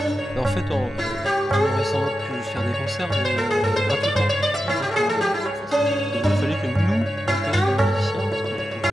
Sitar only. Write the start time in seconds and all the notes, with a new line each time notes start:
Already playing: D4
0.19 C#5
0.45 C#5
0.72 C#5
0.98 E4 C#5
1.25 G4 C#5
1.53 A4
1.65 C#5
1.78 C#5
1.93 C#5
2.06 C#5
2.19 C#5
2.33 C#5
2.46 C#5
2.60 C#5
2.73 C#5
2.87 C#5
2.99 C#5
3.12 C#5
3.25 C5
3.38 A4
3.50 G#4
3.64 A4
3.76 C5
3.89 C#5
4.03 D5
4.16 C5
4.29 C#5
4.42 D5
4.54 E5
4.69 E4
4.82 G4
4.91 A4
4.96 G#4
5.09 A4
5.21 G4
5.34 E4
5.46 C#5
5.71 C#4
5.86 C#5
5.98 C#5
6.12 C#5
6.24 D4
6.39 C#5
6.52 C#5
6.66 C#5
6.79 C#5
6.91 C#5
7.06 C#5
7.17 C#5
7.28 E4
7.44 C#5
7.53 G4
7.68 C#5
7.78 A4
7.94 C#5
8.06 C#5
8.19 C#5
8.32 C#5
8.45 C#5
8.59 C#5
8.72 C#5
8.84 E4